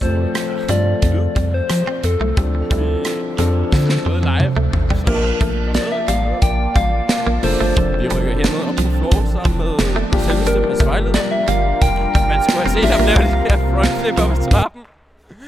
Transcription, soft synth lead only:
0.03 C5
0.70 D5
1.54 C5
2.05 A4
5.08 A#4
5.75 D5
5.92 E5
6.08 F5
6.42 G5
6.76 F5
7.44 C5
10.47 A#4
11.15 D5
11.31 E5
11.49 F5
11.82 G5
12.16 G5
12.83 E5
13.17 F5

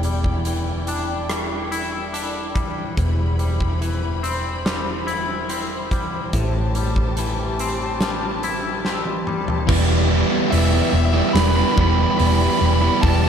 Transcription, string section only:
Already playing: E4 D5 G5
2.98 C5 B5
6.34 G4 A5
9.68 E4 G4 D5

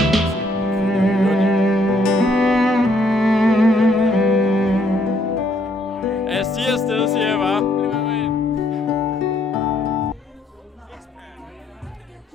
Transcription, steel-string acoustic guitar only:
Already playing: G2 E3 B3
0.00 E4
0.30 E2 E3 G3 D4 G4
0.94 G3
1.24 E3 D4
1.58 G3
1.88 B2 B3
2.05 D4
2.22 G4
2.54 G3
2.84 C3 C4
3.48 B3
3.79 E3 C4
4.11 B3
4.43 G2 C4
4.74 E4
5.06 B3
5.36 G2 D4
6.02 B3
6.34 D3 D4
6.66 B3
6.98 G2 D4
7.29 G4
7.59 B3
7.92 D3 A4
8.57 F#4
8.87 D4 A4
9.21 F#4
9.53 A2 A4
9.85 A4

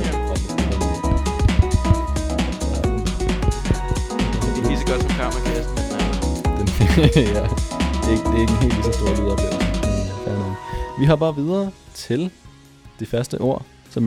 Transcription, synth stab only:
0.49 E3 B3 C#4 E4
0.58 E3 B3 C#4 E4
0.81 E3 B3 C#4 D#4
1.03 E3 B3 C#4 D#4
2.30 E3 B3 C#4 E4
2.39 E3 B3 C#4 E4
2.61 E3 B3 C#4 D#4
2.84 G#3 A#3 B3 F#4
4.10 G#3 A#3 B3 G#4
4.19 G#3 A#3 B3 G#4
4.42 G#3 A#3 B3 F#4
4.64 G#3 A#3 B3 F#4
5.91 G#3 A#3 B3 G#4
5.99 G#3 A#3 B3 G#4
6.22 E3 B3 C#4 D#4
6.45 E3 B3 C#4 D#4
7.71 E3 B3 C#4 E4
7.80 E3 B3 C#4 E4
8.02 E3 B3 C#4 D#4
8.25 E3 B3 C#4 D#4
9.51 E3 B3 C#4 E4
9.61 E3 B3 C#4 E4
9.83 G#3 A#3 B3 F#4

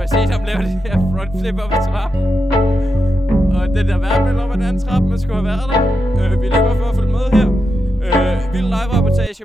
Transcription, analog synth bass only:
0.12 F#2
0.54 F#3
0.93 F#2
1.34 F#3
1.73 F#2
2.13 F#2
2.55 F#2
2.94 F#2
3.35 F#3
3.75 F#2
4.14 F#2
4.54 F#3
4.94 F#2
5.34 F#3
5.75 F#2
6.14 F#2
6.54 F#2
6.94 F#2
7.34 F#3
7.74 F#2
8.14 F#2
8.53 F#3
8.94 F#2

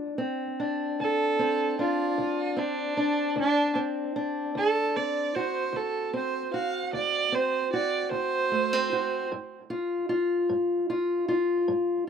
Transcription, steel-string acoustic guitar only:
Already playing: D2 D4
0.18 C4
0.60 D4
1.00 D2
1.39 C4
1.79 D4
2.18 D2
2.57 C4
2.97 D4
3.36 D2
3.75 C4
4.16 D4
4.55 D2
4.96 C4
5.36 F#4
5.73 D2
6.13 C4
6.54 F#4
6.93 D2
7.32 C4
7.73 F#4
8.11 D2
8.52 A3
8.73 C4
8.93 F#4
9.32 G2
9.70 F4
10.09 F4
10.49 G2
10.90 F4
11.28 F4
11.68 G2

